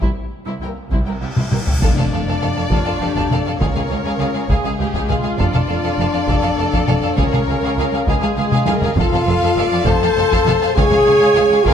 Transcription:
0.00 C2 E4 C5, taiko, cymbal swell
0.45 C2 E4 C5
0.61 C2 E3 A#3 E4 A#4 G5
0.91 C2 E4 C5, taiko
1.06 C2 E4 A#4 G5
1.20 C2 E4 G4 E5
1.36 C2 E4 C5, taiko mid
1.50 C2 E3 A#3 E4 A#4 G5, taiko mid
1.66 C2 E4 G4 E5, taiko low
1.80 F1 F2 D4 A4 D5 F5, taiko, impact
1.98 F2 A4 F5, taiko mid
2.11 F1 F2 A4 F5
2.28 F2 A4 F5
2.42 F1 F2 A4 F5
2.56 F2 A4 F5
2.70 F1 F2 F4 A4 F5, taiko
2.86 F2 A4 F5
3.01 F1 F2 G4 A4 F5
3.16 F2 A4 F5, taiko
3.30 F1 F2 A4 F5, taiko mid
3.46 F2 A4 F5
3.60 C#2 C#4 G#4 A#4 C#5 F5, taiko
3.75 C#2 G#4 F5, taiko mid
3.89 C#2 G#4 F5
4.05 C#2 G#4 F5
4.19 C#2 G#4 F5
4.34 C#2 G#4 F5
4.49 C#2 G#3 G#4 F5, taiko
4.64 C#2 G#4 F5
4.79 C#2 G4 G#4 F5
4.94 C#2 G#4 F5, taiko
5.09 C#2 F4 G#4 F5, taiko mid
5.24 C#2 G#4 F5
5.38 F1 F2 D4 A4 D5 F5, taiko
5.54 F2 A4 F5, taiko mid
5.68 F1 F2 A4 F5
5.83 F2 A4 F5
5.98 F1 F2 A4 F5
6.13 F2 A4 F5
6.27 F1 F2 A4 F5, taiko
6.42 F2 A4 F5
6.58 F1 F2 A4 F5
6.73 F2 A4 F5, taiko
6.88 F1 F2 A4 F5, taiko mid
7.03 F2 A4 F5
7.17 C#2 C#4 G#4 A#4 C#5 F5, taiko
7.33 C#2 G#4 F5, taiko mid
7.47 C#2 G#4 F5
7.62 C#2 G#4 F5
7.76 C#2 G#4 F5
7.92 C#2 G#4 F5
8.06 C#2 G#3 G#4 F5, taiko
8.22 C#2 G#4 F5
8.37 C#2 G#4 F5
8.52 C#2 G#4 F5, taiko mid
8.66 C#2 G#4 A#4 F5, taiko high
8.82 C#2 G#4 F5, taiko low
8.96 F1 F2 F4 A4 F5, taiko
9.12 F2 A4 F5, taiko mid
9.26 F1 F2 A4 F5
9.42 F2 A4 F5
9.57 F1 F2 A4 D5 F5
9.72 F2 A4 F5
9.85 F1 F2 A4 C5 F5 A5, taiko
10.01 F2 A4 F5
10.16 F1 F2 A4 F5
10.32 F2 A4 F5, taiko
10.46 F1 F2 A4 F5, taiko mid
10.61 F2 A4 F5
10.74 C#2 G#4 C#5 F5 G#5, taiko
10.91 C#2 G#4 F5, taiko mid
11.06 C#2 G#4 F5
11.20 C#2 G#4 F5
11.35 C#2 G#4 F5
11.51 C#2 G#4 F5
11.64 C#2 F4 G#4 A#4 F5, taiko

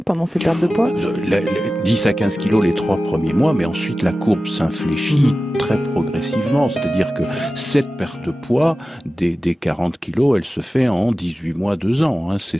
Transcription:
0.38 F3 G#3 D#4 G4
0.70 G#4
0.85 F3 G#3 D#4 G#4
1.28 F3 G#3 D#4 A#4
1.47 C5
1.59 F3 G#3 D#4 A#4
1.89 F3 G#3 D#4 G#4
2.21 A#4
2.36 F3 G#3 D#4 G4
2.51 G#4
2.80 F3 G#3 D#4 G5
3.27 F3 G#3 D#4 G#4
3.71 F3 G#3 D#4 A#4
4.01 F3 G#3 D#4 A#4
4.32 F3 G#3 D#4 G#4
4.79 F3 G#3 D#4 G4
5.22 C#3 A#3 C4 G#4
5.55 G#4
5.70 C#3 A#3 C4 A#4
6.14 C#3 A#3 C4 C5
6.33 C5
6.44 C#3 A#3 C4 C5 C#5
6.74 C#3 A#3 C4 A#4 D#5
7.22 C#3 A#3 C4 G#4
7.37 F5
7.65 C#3 A#3 C4 G#4
8.12 C#3 A#3 C4 A#4
8.56 C#3 A#3 C4 C5
8.86 C#3 A#3 C4 C5
9.16 C#3 A#3 C4 G4
9.64 C#3 A#3 C4 G#4

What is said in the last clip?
pendant ces pertes de poids. Euh, la- la- 10 à 15 kilos les trois premiers mois, mais ensuite la courbe s'infléchit Mhm. Très progressivement. C'est-à-dire que cette perte de poids des, des 40 kilos, elle se fait en 18 mois, 2 ans. Hein. C'est,